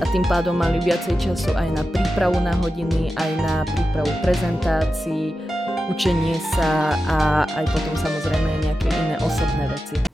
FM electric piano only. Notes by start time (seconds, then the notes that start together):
Already playing: G#3 C4 G4 A4 A#4
0.04 A#4
0.53 G#3 C4 G4 A#4
1.10 G#3 C4 G4 C5
1.67 G#3 D#4 G4 A#4
2.24 G#3 D#4 G4 A#4
2.81 G#3 D#4 G4 A#4
3.38 G#3 D#4 G4 A#4
3.95 G#3 C4 G4 A#4
4.52 G#3 C4 G4 B4
4.60 C5
5.10 G#3 C4 G4 A#4
5.67 G#3 C4 G4 C5
6.05 G3 D4 F4 A4
6.13 A#4
6.63 G3 D4 F4 A#4
7.20 G3 D4 F4 G#4
7.27 A#4
7.77 G3 D4 F4 A#4
8.34 G3 D#4 F4 C5
8.40 G#3
8.91 G#3 D#4 F4 C5
9.20 G#3 D#4 F4 A#4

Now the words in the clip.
A tým pádom mali viacej času aj na prípravu na hodiny, aj na prípravu prezentácií, učenie sa a aj potom samozrejme nejaké iné osobné veci.